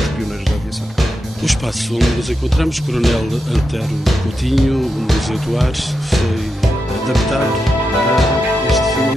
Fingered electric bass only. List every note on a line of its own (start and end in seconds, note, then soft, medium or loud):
0.00 0.13 D2 medium
0.20 0.38 G1 medium
0.47 0.64 A1 loud
0.72 0.89 A2 medium
0.98 1.15 A1 medium
1.23 1.32 A2 loud
1.36 1.45 A2 loud
1.50 1.67 A1 medium
1.75 1.92 A2 loud
2.01 2.18 D2 medium
2.26 2.52 C2 medium
2.52 2.70 D2 loud
2.78 2.95 D3 medium
3.04 3.21 D2 loud
3.29 3.38 D3 loud
3.42 3.51 D3 loud
3.56 3.73 D2 medium
3.81 3.98 D3 loud
4.06 4.24 F#2 medium
4.33 4.58 C2 medium
4.58 4.85 D2 loud
4.83 5.01 D3 medium
5.09 5.27 D2 loud
5.34 5.43 D3 medium
5.47 5.62 D3 medium
5.61 5.78 D2 medium
5.86 6.04 D3 medium
6.12 6.30 F#2 loud
6.38 6.55 G1 medium
6.63 6.91 A1 medium
6.89 7.07 A2 medium
7.15 7.32 A1 loud
7.41 7.50 A2 loud
7.53 7.62 A2 loud
7.67 7.93 A1 loud
7.92 8.09 A2 loud
8.18 8.36 D2 medium
8.44 8.61 G1 medium
8.70 8.87 A1 loud
8.95 9.13 A2 medium